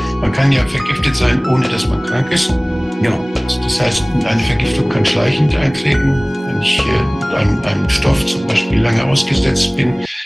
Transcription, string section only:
0.00 5.88 F#4 medium
0.00 5.88 B4 medium
0.00 5.88 F#5 medium
0.00 10.06 G#5 medium
5.92 10.06 F#3 medium
5.92 9.32 F4 medium
5.92 10.06 A#4 medium
9.35 10.06 F5 medium

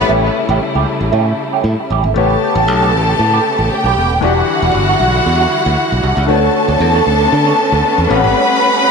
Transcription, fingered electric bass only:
0.09 0.28 A1 loud
0.49 0.58 A1 medium
0.75 0.84 C#2 medium
1.01 1.10 A1 medium
1.13 1.32 A2 medium
1.64 1.74 A2 medium
1.90 2.05 A1 medium
2.04 2.13 G#1 medium
2.16 2.35 A1 loud
2.55 2.68 A1 loud
2.68 2.93 B1 medium
2.93 3.12 A1 medium
3.19 3.38 A2 medium
3.59 3.68 A1 medium
3.84 3.93 B1 medium
3.97 4.11 E1 medium
4.11 4.20 D#1 medium
4.22 4.42 E1 loud
4.62 4.71 E1 medium
4.75 4.94 G1 medium
5.00 5.19 B1 medium
5.26 5.45 E2 medium
5.66 5.75 D2 medium
5.92 6.01 B1 medium
6.03 6.14 C2 loud
6.17 6.26 C#2 loud
6.28 6.48 D2 medium
6.68 6.77 D2 medium
6.80 6.99 E2 loud
7.07 7.26 D2 medium
7.32 7.51 D3 loud
7.72 7.81 D2 medium
7.98 8.07 E2 medium
8.11 8.26 A1 loud
8.24 8.33 G#1 medium

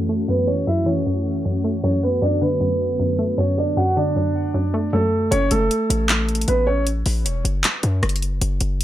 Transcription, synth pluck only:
0.00 0.27 F#2 medium
0.00 0.28 E3 medium
0.09 1.06 A3 medium
0.28 0.66 F#2 medium
0.67 1.05 F#2 medium
0.86 1.83 E3 medium
1.07 1.44 F#2 medium
1.45 1.82 F#2 medium
1.64 2.22 A3 medium
1.84 2.21 F#2 medium
2.22 2.59 F#2 medium
2.42 3.38 D3 medium
2.60 2.98 F#2 medium
3.00 3.37 F#2 medium
3.19 4.16 A3 medium
3.38 3.76 F#2 medium
3.77 4.15 F#2 medium
3.97 4.93 D3 medium
4.16 4.53 F#2 medium
4.54 4.92 F#2 medium
4.74 5.32 A3 medium
4.93 5.32 F#2 medium

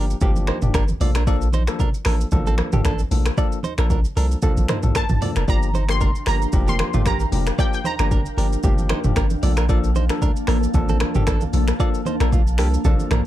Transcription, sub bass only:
0.00 0.15 G1 medium
0.22 0.51 G1 medium
0.63 0.71 F1 medium
0.75 0.94 G1 loud
1.01 1.68 A#1 loud
2.06 2.25 A1 medium
2.32 2.62 A1 loud
2.73 2.82 G1 medium
2.85 3.04 A1 loud
3.11 3.30 A#1 medium
3.78 4.06 A#1 loud
4.17 4.36 C2 medium
4.57 4.66 A#1 medium
4.84 4.92 A#1 medium
5.10 5.19 A1 medium
5.37 5.45 F1 loud
5.48 6.12 G1 loud
6.27 6.46 G1 medium
6.53 6.83 F1 loud
6.94 7.08 G1 medium
7.06 7.25 A#1 loud
7.32 7.51 F1 loud
8.00 8.27 G1 loud
8.37 8.57 G1 loud
8.64 8.93 G1 medium
9.05 9.13 F1 medium
9.17 9.36 G1 loud
9.43 10.10 A#1 loud
10.48 10.67 A1 medium
10.74 11.04 A1 loud
11.15 11.29 G1 medium
11.27 11.46 A1 medium
11.53 11.72 A#1 loud
12.21 12.60 A#1 loud
12.59 12.78 C2 loud
12.85 12.95 A#1 loud
13.11 13.22 A#1 loud

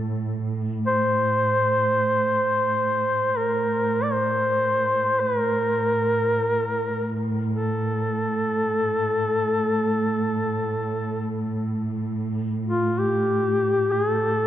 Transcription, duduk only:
0.87 3.39 C5 medium
3.37 4.05 A#4 medium
4.03 4.14 D5 medium
4.13 5.22 C5 medium
5.20 5.39 B4 medium
5.39 7.20 A#4 medium
7.53 11.46 A4 medium
12.65 13.00 F4 medium
12.99 13.93 G4 medium
13.92 14.11 G#4 medium
14.11 14.47 A4 medium

